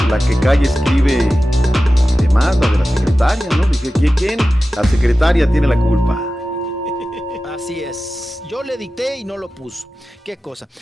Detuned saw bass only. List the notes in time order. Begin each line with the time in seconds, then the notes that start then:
0.10 B1
0.20 B1
0.32 B1
0.54 D2
0.64 D2
0.76 D2
0.98 B1
1.08 B1
1.20 B1
1.42 B1
1.53 B1
1.64 B1
1.86 B1
1.97 B1
2.08 B1
2.30 B1
2.41 B1
2.52 B1
2.74 B1
2.85 B1
2.97 B1
4.83 A#1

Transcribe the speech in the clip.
La que calle escribe y demás, la de la secretaria, ¿no? Dije, ¿quién? quién? La secretaria tiene la culpa. Así es. Yo le dicté y no lo puso. Qué cosa.